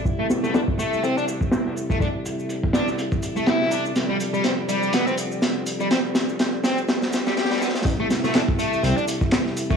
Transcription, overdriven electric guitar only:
X:1
M:4/4
L:1/16
Q:"Swing 16ths" 1/4=123
K:Am
V:1 name="Overdriven electric guitar"
z A, z A, D z A,2 C D z4 z A, | D z4 z D z4 A, E2 D z | z G, z G, C z G,2 B, C z4 z G, | C z4 z C z4 G, G G, B, z |
z A, z A, D z A,2 C D z4 z A, |]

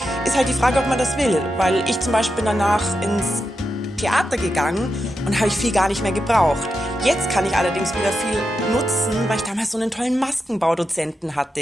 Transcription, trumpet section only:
X:1
M:4/4
L:1/8
Q:"Swing" 1/4=152
K:Bbm
V:1 name="Trumpet section"
[Gdfb]2 z [Gdfa]3 [DGBf]2 | [DGBf]2 [DGBe]2 [B,FGd] [DGBf]3- | [DGBf] z6 z | z6 [B,FAd]2 |
[DGBf]3 [DBfg]3 [Gdfa]2 | [E=Ac^g]2 [E^Gc=a] [EAcf]3 [CGAe]2 |]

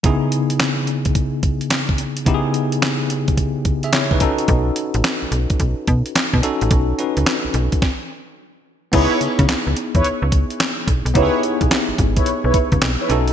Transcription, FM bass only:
X:1
M:4/4
L:1/16
Q:"Swing 16ths" 1/4=108
K:C#m
V:1 name="FM bass" clef=bass
z16 | z16 | B,,,2 z A,,, z B,,, B,,, z B,,, z B,, z2 B,, z A,,, | B,,,2 z C,, z B,,, B,,, z8 z |
C,, z C, C, C,, C,, z E,, C,, C,,2 z3 B,,, B,,, | C,, z2 B,,, z G,,, G,,,2 B,,, B,,, z C,, B,,, z B,,,2 |]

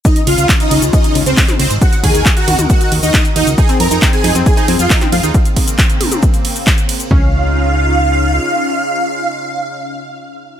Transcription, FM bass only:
X:1
M:4/4
L:1/16
Q:1/4=136
K:Db
V:1 name="FM bass" clef=bass
z2 D,, D,, z2 D,, D,, z2 D,, D,, z2 D,, A,,, | z2 E,, E,, z2 E,, E,, z2 E,, E,, z2 E,, D,, | z2 F,, F,, z2 F,, F,, z2 F,, F,, z2 F,, E,, | z16 |
D,,12 z4 | z16 |]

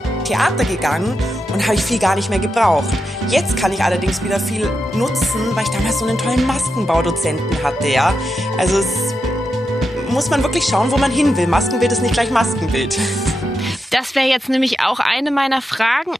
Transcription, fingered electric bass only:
X:1
M:4/4
L:1/16
Q:1/4=104
K:Ador
V:1 name="Fingered electric bass" clef=bass
A,,,2 A,, A,, A,,,2 A,, A,, A,,,2 A,,2 A,,,2 G,,2- | G,,2 G,, G,, G,,,2 G,, G,, G,,,2 G,,2 G,,,2 G,,2 | C,,2 C, C, C,,2 C, C, C,,2 C,2 C,,2 C,2 | A,,,2 A,, A,, A,,,2 A,, A,, A,,,2 A,,2 A,,,2 A,,2 |
A,,,2 A,, A,, A,,,2 A,, A,, A,,,2 A,,2 A,,,2 G,,2- | G,,2 G,, G,, G,,,2 G,, G,, G,,,2 G,,2 G,,,2 G,,2 |]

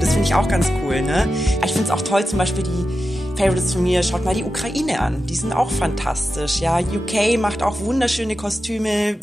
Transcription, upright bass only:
X:1
M:4/4
L:1/16
Q:"Swing 16ths" 1/4=106
K:D
V:1 name="Upright bass" clef=bass
F,,,3 F,,,2 z F,,,2 D,,2 F,,4 z2 | B,,,8 B,,,6 G,,,2- | G,,,2 z B,,,4- B,,, G,,,6 =C,,2 | D,,16 |]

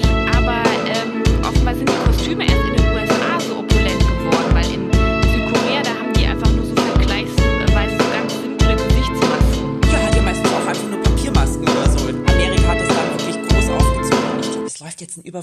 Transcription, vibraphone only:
X:1
M:4/4
L:1/16
Q:"Swing 16ths" 1/4=98
K:A
V:1 name="Vibraphone"
[A,CEFA]6 z [A,CEFA] [B,DEGB]6 [B,DEGB]2 | [A,CEGA]8 [A,=CE=FA]2 z [A,CEFA]4- [A,CEFA] | [A,CEFA]6 z [A,CEFA] [B,DEGB]6 [B,DEGB]2 | [A,CEGA]8 [A,=CE=FA]2 z [A,CEFA]4- [A,CEFA] |
[A,CEFA]6 z [A,CEFA] [B,DEGB]6 [B,DEGB]2 | [A,CEGA]8 [A,=CE=FA]2 z [A,CEFA]4- [A,CEFA] |]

